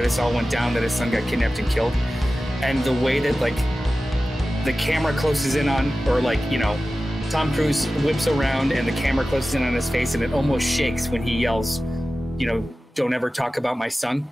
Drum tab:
CC |x---------------|----------------|----------------|----------------|
HH |o---o---o---o---|o---o---o---o---|o---o---o---o---|o---o-----------|
SD |--------o-------|--------o-------|----------------|--------oooooooo|
BD |o---------o-o-o-|o---------o-o-o-|o---------o-o-o-|o-----------o---|

CC |x---------------|----------------|
HH |----------------|----------------|
SD |----------------|----------------|
BD |o---------------|----------------|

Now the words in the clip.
this all went down that his son got kidnapped and killed. And the way that, like, the camera closes in on, or like, you know, Tom Cruise whips around and the camera closes in on his face and it almost shakes when he yells, you know, don't ever talk about my son.